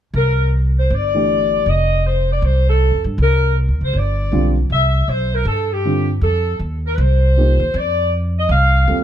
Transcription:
0.14 C2 A#4
0.78 C5
0.90 G1 D5
1.14 E3 A3 D4 G4
1.66 F1 D#5
2.06 C5
2.32 D5
2.42 C2 C5
2.70 A4
2.92 F2
3.04 G2
3.18 C2 A#4
3.68 D2
3.81 C#2 C5
3.93 G1 D5
4.32 B1 D3 G3 C4 F4
4.70 C2 E5
5.08 B1 C5
5.34 A#4
5.45 G2 A4
5.72 G4
5.85 D3 G3 C4 F4
6.21 F2 A4
6.59 D#2
6.86 A#4
6.94 C2 B4
6.99 C5
7.37 F3 A#3 D#4 G4
7.60 D#2
7.74 F2 D5
8.38 D#5
8.49 C2 F5
8.87 D#2 G3 C4 F4 A4

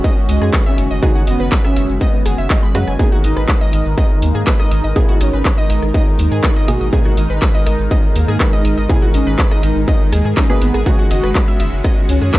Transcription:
Already playing: G#2 D#3 G#3 C#4 F#4
0.04 D#5 D#6, kick, shaker
0.29 C#2 G#3 D#5 D#6, open hi-hat, shaker
0.41 F#2 G#4 G#5, cross-stick, shaker
0.53 B4 B5, kick, clap, shaker
0.66 C#4 E5 E6
0.78 F#1, open hi-hat, shaker
0.91 F#1 D#5 D#6, shaker
1.03 C#3 G#3 D#4 F#4 G#4 G#5, kick, cross-stick, shaker
1.15 F#4 F#5, shaker
1.27 F#1 B3 D#5 D#6, open hi-hat, shaker
1.40 F#1 B4 B5, shaker
1.52 B4 B5, kick, clap, shaker
1.64 C#4 E5 E6, cross-stick, shaker
1.76 F#1 E5 E6, open hi-hat, shaker
1.89 F#1, shaker
2.01 B3 D#5 D#6, kick, shaker
2.26 F#1 G#4 G#5, cross-stick, open hi-hat, shaker
2.38 F#1 E5 E6, shaker
2.50 G#3 D#4 D#5, kick, clap, shaker
2.63 B5
2.75 F#2 C#3 F#3 G#3 F#4 B4 B5, open hi-hat, shaker
2.87 F#1 G#5 G#6, cross-stick, shaker
2.99 G#2 B2 D#3 G#3 A#3 D#4 G#4 A#4 G#5, kick, shaker
3.12 F#4 F#5
3.24 G#1 D#4 D#5 D#6, open hi-hat, shaker
3.37 G#1 B4 B5, cross-stick, shaker
3.48 B4 B5, kick, clap, shaker
3.61 D#5 D#6
3.73 G#1 D#5 D#6, open hi-hat, shaker
3.86 G#1, shaker
3.98 D#5 D#6, kick, cross-stick, shaker
4.22 D#2 A#3, open hi-hat, shaker
4.35 G#2 G#4 G#5, shaker
4.47 B4 B5, kick, clap, shaker
4.60 D#4 D#5 D#6, cross-stick
4.71 G#1 D#5 D#6, open hi-hat, shaker
4.84 G#1 D#5 D#6, shaker
4.96 B2 A#3 E4 G#4 G#5, kick, shaker
5.09 F#4 F#5
5.21 G#1 C#4 D#5 D#6, cross-stick, open hi-hat, shaker
5.33 G#1 B4 B5, shaker
5.45 B4 B5, kick, clap, shaker
5.58 D#4 D#5 D#6
5.70 G#1 D#5 D#6, open hi-hat, shaker
5.82 G#1, cross-stick, shaker
5.94 D#4 D#5 D#6, kick, shaker
6.19 D#2, open hi-hat, shaker
6.32 G#2 G#4 G#5, shaker
6.43 D#4 B4 B5, kick, cross-stick, clap, shaker
6.56 D#5 D#6
6.68 G#1 B2 A#3 F#4 G#4 D#5 D#6, open hi-hat, shaker
6.81 G#1 D#5 D#6, shaker
6.93 B2 A#3 D#4 G#4 G#5, kick, shaker
7.05 F#4 F#5, cross-stick
7.17 G#1 D#4 D#5 D#6, open hi-hat, shaker
7.30 G#1 B4 B5, shaker
7.42 B4 B5, kick, clap, shaker
7.55 D#5 D#6
7.66 G#1 D#5 D#6, cross-stick, open hi-hat, shaker
7.79 G#1, shaker
7.91 D#5 D#6, kick, shaker
8.16 D#2 A#3, open hi-hat, shaker
8.28 G#2 G#4 G#5, cross-stick, shaker
8.40 B4 B5, kick, clap, shaker
8.53 D#4 D#5 D#6
8.65 G#1 D#5 D#6, open hi-hat, shaker
8.77 G#1 D#5 D#6, shaker
8.89 B2 A#3 E4 G#4 G#5, kick, cross-stick, shaker
9.02 F#4 F#5, shaker
9.14 G#1 C#4 D#5 D#6, open hi-hat, shaker
9.27 G#1 B4 B5, shaker
9.39 B4 B5, kick, clap, shaker
9.51 D#4 D#5 D#6, cross-stick
9.63 G#1 D#5 D#6, open hi-hat, shaker
9.76 G#1, shaker
9.88 D#4 D#5 D#6, kick, shaker
10.12 D#2 G#4 G#5, cross-stick, open hi-hat, shaker
10.25 G#2 G#4 G#5, shaker
10.37 C#4 D#4 D#5, kick, clap, shaker
10.50 B2 A#3 G#4 B4 B5, shaker
10.62 G#1 B3, open hi-hat, shaker
10.74 G#1 G#4 G#5, cross-stick, shaker
10.86 C#3 G#3 C#4 F#4 G#4 G#5, kick, ride, shaker
10.99 F#4 F#5
11.11 F#1 F#4 D#5 D#6, open hi-hat, ride, shaker
11.23 F#1 B4 B5, cross-stick, shaker
11.35 B4 B5, kick, clap, ride, shaker
11.48 E5 E6
11.60 F#1 E5 E6, open hi-hat, ride, shaker
11.73 F#1, shaker
11.85 D#5 D#6, kick, cross-stick, ride, shaker
12.09 C#2 C#4, open hi-hat, ride, shaker
12.22 F#2 G#4 G#5, shaker
12.34 B4 B5, kick, clap, ride, shaker

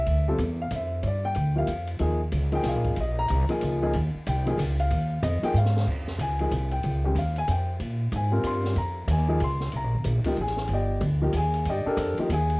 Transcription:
0.00 E5
0.06 D2, ride
0.28 G3 C4 F4 A4
0.38 E2, hi-hat pedal, ride
0.62 F5
0.71 F2, hi-hat pedal, ride
0.76 E5
1.02 G2 C#5, ride
1.07 D5
1.25 G5
1.35 D2, ride
1.55 F3 A#3 E4 G4 F5
1.67 F2, hi-hat pedal, ride
1.87 ride
1.99 D#2 F3 A#3 D#4 G#4, ride
2.32 C#2, hi-hat pedal, ride
2.52 F3 A#3 D#4 G#4 G5, ride
2.63 C2, snare, hi-hat pedal, ride
2.69 F5
2.75 A#1
2.84 G#1, kick, ride
2.96 A#1, ride
3.00 D#5
3.19 A#5
3.28 C2, hi-hat pedal, ride
3.49 F3 A#3 D#4 G#4 G#5, muted upright bass stroke, ride
3.61 C#2, hi-hat pedal, ride
3.82 F3 A#3 D#4 G#4
3.94 D#2, ride
4.15 muted upright bass stroke
4.27 C2 G5, hi-hat pedal, ride
4.46 F3 A#3 D#4 G#4, ride
4.58 C#2, hi-hat pedal, ride
4.79 F5, ride
4.90 D#2, ride
5.23 F2 D#5, hi-hat pedal, ride
5.43 F3 A#3 D#4 G#4 G5, muted upright bass stroke, ride
5.54 G#2 F5, hi-hat pedal
5.65 snare
5.77 snare
5.87 F2, kick, crash
6.07 snare
6.19 C#2 G#5, hi-hat pedal, ride
6.39 F3 A#3 D#4 G#4, ride
6.51 C2, hi-hat pedal, ride
6.71 G5, ride
6.83 C#2, ride
7.04 D#3 G#3 C#4 G4
7.15 D#2 F5, hi-hat pedal, ride
7.36 G#5, ride
7.48 F2 G5, hi-hat pedal, ride
7.80 A#2, ride
8.12 G#2 G#5, hi-hat pedal, ride
8.31 G3 C4 F4 A#4
8.43 G2 C6, hi-hat pedal, ride
8.65 snare
8.76 F2 A#5, ride
9.08 D#2 G#5, hi-hat pedal, ride
9.28 F3 A#3 D#4 G#4
9.40 C#2 C6, ride
9.61 snare
9.72 C2, ride
9.76 A#5
9.84 A#1
9.95 G1
10.04 A#1, hi-hat pedal, ride
10.24 F3 A#3 D#4 G4, muted upright bass stroke, kick, ride
10.36 A1, hi-hat pedal
10.41 G#4 G#5
10.47 snare
10.57 snare
10.68 G1, ride
10.73 G4 D5 D#5 G5
11.01 D2, ride
11.22 F3 A#3 D#4 G4
11.33 D#2 G#5, hi-hat pedal, ride
11.38 G#4
11.54 ride
11.65 G2, ride
11.69 G4 D5 D#5 G5
11.86 D4 G4 A4 A#4, muted upright bass stroke
11.97 F2, hi-hat pedal, ride
12.17 F3 A#3 D#4 G4, muted upright bass stroke, ride
12.29 D#2 G#5, hi-hat pedal, ride
12.34 G#4
12.49 ride

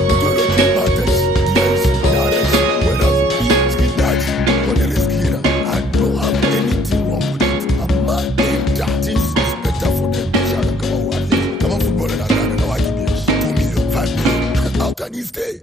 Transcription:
Already playing: F#1 F#3 C#4 F#4 A#4 C#5 C#6
0.09 kick, closed hi-hat, tambourine
0.38 closed hi-hat
0.48 F#1, snare
0.58 F#4 A#4 C#5, snare, closed hi-hat, tambourine
0.86 F#1, kick, closed hi-hat
0.97 A#1
1.07 F1 F#4 G#4 A#4 C#5 A#5, kick, closed hi-hat, tambourine
1.14 A#4
1.35 F#1, kick, closed hi-hat
1.55 F#4 A#4 C#5, snare, closed hi-hat, tambourine
1.84 C2, kick, closed hi-hat
1.94 closed hi-hat
2.03 C#2 F3 C#4 F4 G#4 C#5 D#5 D#6, kick, closed hi-hat, tambourine
2.32 closed hi-hat
2.43 C#2, snare
2.52 F4 G#4 C#5, snare, closed hi-hat, tambourine
2.68 snare
2.81 F2, kick, closed hi-hat
2.91 C2
3.00 C#2 F4 G#4 C#5 C#6, kick, closed hi-hat, tambourine
3.30 muted fingered electric bass stroke, closed hi-hat
3.40 A#1
3.50 C2 D#4 F4 G#4 C#5, snare, closed hi-hat, tambourine
3.55 F4
3.78 C2, kick, open hi-hat
3.88 closed hi-hat
3.97 C#2 G#3 C#4 F4 C#5, kick, crash
4.27 G#3 C#4 F4 D#5, closed hi-hat
4.37 C2
4.47 G#3 C#4 F4 G#4 A#4 C#5, snare, closed hi-hat
4.62 snare
4.76 C#2, kick, closed hi-hat
4.96 G#1 G#3 C#4 F4 C#5, kick, closed hi-hat
5.24 C#3, kick, closed hi-hat
5.44 C#2 G#3 C#4 F4 G#4 C#5 D#5, snare, closed hi-hat
5.73 B1, closed hi-hat
5.84 C2
5.93 C#2 G#3 C#4 F4 A#4, kick, closed hi-hat
6.22 G#3 C#4 F4 C#5, closed hi-hat
6.32 C#2, snare
6.42 C#3 G#3 C#4 E4 F4 G#4 A#4 C#5, snare, closed hi-hat
6.49 F4
6.58 snare
6.71 G#1, kick, closed hi-hat
6.91 G#1 G#3 C#4 F4 D#5, kick, closed hi-hat
7.20 C#3, closed hi-hat
7.40 C#2 G#3 C#4 F4 G#4 C#5, snare, closed hi-hat
7.69 B1, kick, closed hi-hat
7.80 C2
7.89 C#2 G#3 C#4 F4 C#5, kick, closed hi-hat
8.18 closed hi-hat
8.29 C2
8.38 G#3 C#4 F4 G#4 C#5, snare, closed hi-hat
8.53 snare
8.67 C#2, kick, closed hi-hat
8.78 closed hi-hat
8.87 G#3 C#4 F4 C#5, kick, closed hi-hat
9.15 D#2 C#6, kick, closed hi-hat
9.36 C#2 F4 G#4 C#5 A#5, snare, closed hi-hat
9.65 E1 G#5, kick, closed hi-hat
9.75 F1, closed hi-hat
9.84 F#1 A#3 C#4 F#4 C#5, kick, closed hi-hat
10.14 closed hi-hat
10.24 F1
10.34 F#1 A#3 C#4 F#4 A#4 C#5, snare, closed hi-hat
10.49 snare
10.63 G#1, kick, closed hi-hat
10.83 A#3 C#4 F#4 C#5, closed hi-hat
11.12 F#1, closed hi-hat
11.31 F#1 A#3 C#4 F#4 G#4 A#4, snare, closed hi-hat
11.60 G#1 A#3 D#4 G#4 A#4, kick, closed hi-hat
11.67 G1 C5
11.80 G#1, kick, closed hi-hat
12.09 closed hi-hat
12.20 F#1
12.29 G#1 A#3 C4 D#4 G#4 A#4 C5, snare, closed hi-hat
12.58 A#1, kick, closed hi-hat
12.78 A#3 D#4 G#4 D5, kick, closed hi-hat
12.85 D#5
13.07 G#1, kick, closed hi-hat
13.28 G#1 A#3 C4 D#4 G#4 A#4 D#5, snare, closed hi-hat
13.56 G#1, kick, closed hi-hat
13.66 A1
13.77 A#1 A#3 C#4 F4 C#5, kick, closed hi-hat
14.06 closed hi-hat
14.15 G#1, snare
14.25 A#1 A#3 C#4 F4 A#4 D#5, snare, closed hi-hat
14.41 snare
14.55 C2, kick, closed hi-hat
14.65 closed hi-hat
14.74 A#3 C#4 F4 G#4, kick, closed hi-hat

